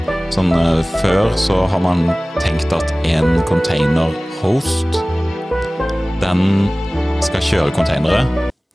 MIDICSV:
0, 0, Header, 1, 6, 480
1, 0, Start_track
1, 0, Key_signature, 1, "minor"
1, 0, Tempo, 571429
1, 67, Time_signature, 4, 2, 24, 8
1, 7145, End_track
2, 0, Start_track
2, 0, Title_t, "Steel pan"
2, 0, Program_c, 0, 114
2, 67, Note_on_c, 0, 74, 113
2, 153, Note_off_c, 0, 74, 0
2, 427, Note_on_c, 0, 76, 85
2, 513, Note_off_c, 0, 76, 0
2, 788, Note_on_c, 0, 76, 76
2, 874, Note_off_c, 0, 76, 0
2, 907, Note_on_c, 0, 74, 80
2, 993, Note_off_c, 0, 74, 0
2, 1748, Note_on_c, 0, 76, 78
2, 1833, Note_off_c, 0, 76, 0
2, 1987, Note_on_c, 0, 74, 109
2, 2073, Note_off_c, 0, 74, 0
2, 2347, Note_on_c, 0, 74, 80
2, 2433, Note_off_c, 0, 74, 0
2, 2707, Note_on_c, 0, 71, 86
2, 2793, Note_off_c, 0, 71, 0
2, 2828, Note_on_c, 0, 69, 74
2, 2914, Note_off_c, 0, 69, 0
2, 2948, Note_on_c, 0, 71, 80
2, 3034, Note_off_c, 0, 71, 0
2, 3188, Note_on_c, 0, 71, 84
2, 3274, Note_off_c, 0, 71, 0
2, 4149, Note_on_c, 0, 69, 78
2, 4234, Note_off_c, 0, 69, 0
2, 4629, Note_on_c, 0, 71, 90
2, 4714, Note_off_c, 0, 71, 0
2, 4868, Note_on_c, 0, 72, 98
2, 5206, Note_off_c, 0, 72, 0
2, 6068, Note_on_c, 0, 74, 75
2, 6154, Note_off_c, 0, 74, 0
2, 6549, Note_on_c, 0, 76, 80
2, 6634, Note_off_c, 0, 76, 0
2, 6788, Note_on_c, 0, 75, 84
2, 6874, Note_off_c, 0, 75, 0
2, 7026, Note_on_c, 0, 74, 82
2, 7113, Note_off_c, 0, 74, 0
2, 7145, End_track
3, 0, Start_track
3, 0, Title_t, "Nylon-string guitar"
3, 0, Program_c, 1, 24
3, 908, Note_on_c, 1, 67, 80
3, 912, Note_on_c, 1, 62, 70
3, 1021, Note_off_c, 1, 67, 0
3, 1024, Note_off_c, 1, 62, 0
3, 1028, Note_on_c, 1, 71, 86
3, 1033, Note_on_c, 1, 66, 70
3, 1142, Note_off_c, 1, 71, 0
3, 1144, Note_off_c, 1, 66, 0
3, 1147, Note_on_c, 1, 69, 77
3, 1153, Note_on_c, 1, 64, 65
3, 1833, Note_off_c, 1, 69, 0
3, 1836, Note_off_c, 1, 64, 0
3, 7145, End_track
4, 0, Start_track
4, 0, Title_t, "Grand piano"
4, 0, Program_c, 2, 0
4, 0, Control_c, 2, 64, 127
4, 0, Note_on_c, 2, 66, 63
4, 48, Note_on_c, 2, 52, 66
4, 63, Note_on_c, 2, 59, 63
4, 75, Note_on_c, 2, 67, 63
4, 78, Control_c, 2, 64, 0
4, 85, Note_off_c, 2, 66, 0
4, 89, Note_on_c, 2, 71, 74
4, 205, Control_c, 2, 64, 127
4, 995, Note_off_c, 2, 52, 0
4, 1005, Note_off_c, 2, 59, 0
4, 1008, Note_on_c, 2, 52, 68
4, 1012, Note_off_c, 2, 67, 0
4, 1019, Note_off_c, 2, 71, 0
4, 1022, Note_on_c, 2, 60, 66
4, 1034, Note_on_c, 2, 69, 62
4, 1035, Control_c, 2, 64, 0
4, 1048, Note_on_c, 2, 72, 77
4, 1184, Control_c, 2, 64, 127
4, 1956, Note_off_c, 2, 52, 0
4, 1965, Note_off_c, 2, 60, 0
4, 1969, Note_on_c, 2, 52, 68
4, 1971, Note_off_c, 2, 69, 0
4, 1978, Note_off_c, 2, 72, 0
4, 1981, Note_on_c, 2, 62, 58
4, 1994, Note_on_c, 2, 66, 60
4, 1997, Control_c, 2, 64, 0
4, 2007, Note_on_c, 2, 69, 77
4, 2162, Control_c, 2, 64, 127
4, 2918, Note_off_c, 2, 52, 0
4, 2925, Note_off_c, 2, 62, 0
4, 2927, Note_on_c, 2, 51, 70
4, 2931, Note_off_c, 2, 66, 0
4, 2938, Note_off_c, 2, 69, 0
4, 2940, Note_on_c, 2, 59, 65
4, 2953, Note_on_c, 2, 66, 62
4, 2956, Control_c, 2, 64, 0
4, 2966, Note_on_c, 2, 71, 76
4, 3097, Control_c, 2, 64, 127
4, 3878, Note_off_c, 2, 51, 0
4, 3884, Note_off_c, 2, 59, 0
4, 3886, Note_on_c, 2, 52, 79
4, 3891, Note_off_c, 2, 66, 0
4, 3898, Note_off_c, 2, 71, 0
4, 3900, Note_on_c, 2, 59, 74
4, 3913, Note_on_c, 2, 67, 71
4, 3919, Control_c, 2, 64, 0
4, 3926, Note_on_c, 2, 71, 85
4, 4055, Control_c, 2, 64, 127
4, 4835, Note_off_c, 2, 52, 0
4, 4844, Note_off_c, 2, 59, 0
4, 4848, Note_on_c, 2, 52, 68
4, 4851, Note_off_c, 2, 67, 0
4, 4857, Note_off_c, 2, 71, 0
4, 4861, Note_on_c, 2, 60, 61
4, 4874, Note_on_c, 2, 69, 64
4, 4876, Control_c, 2, 64, 0
4, 4886, Note_on_c, 2, 72, 76
4, 5006, Control_c, 2, 64, 127
4, 5796, Note_off_c, 2, 52, 0
4, 5805, Note_off_c, 2, 60, 0
4, 5809, Note_on_c, 2, 52, 79
4, 5811, Note_off_c, 2, 69, 0
4, 5818, Note_off_c, 2, 72, 0
4, 5822, Note_on_c, 2, 62, 70
4, 5835, Note_on_c, 2, 66, 72
4, 5839, Control_c, 2, 64, 0
4, 5848, Note_on_c, 2, 69, 86
4, 5998, Control_c, 2, 64, 127
4, 6758, Note_off_c, 2, 52, 0
4, 6765, Note_off_c, 2, 62, 0
4, 6769, Note_on_c, 2, 51, 67
4, 6772, Note_off_c, 2, 66, 0
4, 6778, Note_off_c, 2, 69, 0
4, 6782, Note_on_c, 2, 59, 64
4, 6795, Note_on_c, 2, 66, 61
4, 6797, Control_c, 2, 64, 0
4, 6807, Note_on_c, 2, 71, 79
4, 6963, Control_c, 2, 64, 127
4, 7145, Note_off_c, 2, 51, 0
4, 7145, Note_off_c, 2, 59, 0
4, 7145, Note_off_c, 2, 66, 0
4, 7145, Note_off_c, 2, 71, 0
4, 7145, End_track
5, 0, Start_track
5, 0, Title_t, "String section"
5, 0, Program_c, 3, 48
5, 0, Note_on_c, 3, 59, 74
5, 68, Note_on_c, 3, 52, 85
5, 68, Note_on_c, 3, 55, 77
5, 68, Note_on_c, 3, 67, 85
5, 1008, Note_off_c, 3, 59, 0
5, 1018, Note_off_c, 3, 55, 0
5, 1018, Note_off_c, 3, 67, 0
5, 1026, Note_on_c, 3, 57, 76
5, 1026, Note_on_c, 3, 64, 92
5, 1027, Note_on_c, 3, 48, 78
5, 1968, Note_off_c, 3, 52, 0
5, 1977, Note_off_c, 3, 48, 0
5, 1987, Note_on_c, 3, 54, 74
5, 1989, Note_on_c, 3, 50, 79
5, 2927, Note_off_c, 3, 57, 0
5, 2927, Note_off_c, 3, 64, 0
5, 2938, Note_off_c, 3, 50, 0
5, 2945, Note_on_c, 3, 51, 78
5, 2945, Note_on_c, 3, 59, 73
5, 2946, Note_on_c, 3, 66, 89
5, 3888, Note_off_c, 3, 54, 0
5, 3896, Note_off_c, 3, 51, 0
5, 3897, Note_off_c, 3, 59, 0
5, 3897, Note_off_c, 3, 66, 0
5, 3906, Note_on_c, 3, 52, 85
5, 3906, Note_on_c, 3, 67, 89
5, 3907, Note_on_c, 3, 55, 75
5, 3907, Note_on_c, 3, 59, 72
5, 4857, Note_off_c, 3, 55, 0
5, 4857, Note_off_c, 3, 59, 0
5, 4857, Note_off_c, 3, 67, 0
5, 4865, Note_on_c, 3, 69, 90
5, 4866, Note_on_c, 3, 57, 73
5, 4866, Note_on_c, 3, 60, 72
5, 5807, Note_off_c, 3, 52, 0
5, 5817, Note_off_c, 3, 57, 0
5, 5817, Note_off_c, 3, 60, 0
5, 5826, Note_on_c, 3, 54, 82
5, 5826, Note_on_c, 3, 62, 74
5, 5827, Note_on_c, 3, 64, 75
5, 6767, Note_off_c, 3, 69, 0
5, 6777, Note_off_c, 3, 62, 0
5, 6777, Note_off_c, 3, 64, 0
5, 6787, Note_on_c, 3, 59, 77
5, 6787, Note_on_c, 3, 71, 92
5, 6788, Note_on_c, 3, 63, 74
5, 7145, Note_off_c, 3, 54, 0
5, 7145, Note_off_c, 3, 59, 0
5, 7145, Note_off_c, 3, 63, 0
5, 7145, Note_off_c, 3, 71, 0
5, 7145, End_track
6, 0, Start_track
6, 0, Title_t, "Sub bass"
6, 0, Program_c, 4, 38
6, 66, Note_on_c, 4, 28, 105
6, 345, Note_off_c, 4, 28, 0
6, 426, Note_on_c, 4, 30, 88
6, 706, Note_off_c, 4, 30, 0
6, 788, Note_on_c, 4, 31, 99
6, 974, Note_off_c, 4, 31, 0
6, 1027, Note_on_c, 4, 33, 113
6, 1400, Note_off_c, 4, 33, 0
6, 1988, Note_on_c, 4, 38, 111
6, 2267, Note_off_c, 4, 38, 0
6, 2347, Note_on_c, 4, 38, 91
6, 2627, Note_off_c, 4, 38, 0
6, 2708, Note_on_c, 4, 36, 101
6, 2893, Note_off_c, 4, 36, 0
6, 3907, Note_on_c, 4, 40, 109
6, 4186, Note_off_c, 4, 40, 0
6, 4267, Note_on_c, 4, 40, 105
6, 4453, Note_off_c, 4, 40, 0
6, 4626, Note_on_c, 4, 35, 93
6, 4719, Note_off_c, 4, 35, 0
6, 4867, Note_on_c, 4, 33, 105
6, 5239, Note_off_c, 4, 33, 0
6, 5586, Note_on_c, 4, 33, 89
6, 5773, Note_off_c, 4, 33, 0
6, 5827, Note_on_c, 4, 38, 108
6, 6106, Note_off_c, 4, 38, 0
6, 6188, Note_on_c, 4, 38, 96
6, 6374, Note_off_c, 4, 38, 0
6, 6547, Note_on_c, 4, 38, 100
6, 6640, Note_off_c, 4, 38, 0
6, 6787, Note_on_c, 4, 35, 108
6, 7145, Note_off_c, 4, 35, 0
6, 7145, End_track
0, 0, End_of_file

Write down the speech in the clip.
sånn, Før så har man tenkt at en container-host den skal kjøre containere.